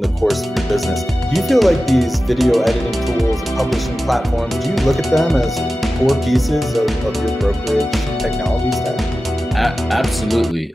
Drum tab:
HH |xxxxxxxxxxxxxxxx|xxxxxxxxxxxxxxxx|xxxxxxxxxxxxxxxx|xxxxxxxxxxxxxxxx|
SD |----o-------o---|----o-------o---|----o-------o---|----o-------o---|
T1 |--o--o---o---o--|--o--o-------o--|--o--o---o---o--|--o--o-------o--|
BD |o---o---o---o---|o---o---o---o---|o---o---o---o---|o---o---o---o---|

HH |xxxxxxxxxxxxxxxx|
SD |----o-------o---|
T1 |--o--o---o---o--|
BD |o---o---o---o---|